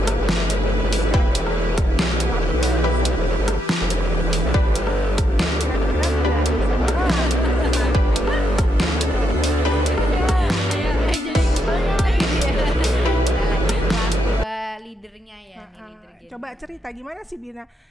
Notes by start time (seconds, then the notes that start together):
Already playing: G1 E3 E4 G4 B4
0.07 cross-stick, closed hi-hat
0.19 G1
0.29 snare
0.50 closed hi-hat
0.83 G1
0.93 open hi-hat
1.14 E1 E4 G4 B4, kick
1.35 closed hi-hat
1.47 cross-stick
1.78 kick, cross-stick, closed hi-hat
1.99 B1, snare
2.20 closed hi-hat
2.32 E1
2.53 B1
2.63 open hi-hat
2.84 E4 G4 B4
3.05 closed hi-hat
3.17 E1
3.38 G1
3.48 cross-stick, closed hi-hat
3.69 snare
3.81 F1
3.90 closed hi-hat
4.23 E1
4.33 open hi-hat
4.44 B1
4.54 G1 B3 D4 G4 B4, kick
4.75 closed hi-hat
4.87 cross-stick
5.18 kick, cross-stick, closed hi-hat
5.39 D2, snare
5.61 closed hi-hat
5.72 G1
5.93 D2
6.03 open hi-hat
6.24 D4 G4 B4
6.46 closed hi-hat
6.57 G1
6.78 B1
6.88 cross-stick, closed hi-hat
7.00 B1
7.10 snare
7.31 closed hi-hat
7.64 B1
7.73 open hi-hat
7.95 G1 D4 G4 A4 B4, kick
8.16 closed hi-hat
8.27 cross-stick
8.58 kick, cross-stick, closed hi-hat
8.80 D2, snare
9.01 closed hi-hat
9.12 G1
9.34 D2
9.44 open hi-hat
9.65 D4 G4 B4
9.86 closed hi-hat
9.98 G1, cross-stick
10.19 B1
10.29 kick, cross-stick, closed hi-hat
10.40 G2
10.50 snare
10.71 closed hi-hat
10.83 F1
10.93 A1
11.14 open hi-hat
11.35 E1 E3 E4 G4 B4, kick, crash
11.56 closed hi-hat
11.68 cross-stick
11.99 kick, cross-stick, closed hi-hat
12.20 B1, snare
12.41 closed hi-hat
12.53 E1
12.74 B1
12.84 open hi-hat
13.05 E4 G4 B4
13.27 closed hi-hat
13.38 E1
13.59 G1
13.69 cross-stick, closed hi-hat
13.81 G1
13.90 snare
14.12 closed hi-hat